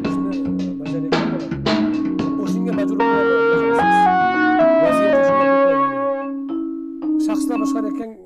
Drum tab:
HH |xxxxxxxxxx|----------|----------|
SD |----o-o---|----------|----------|
BD |o-------o-|----------|----------|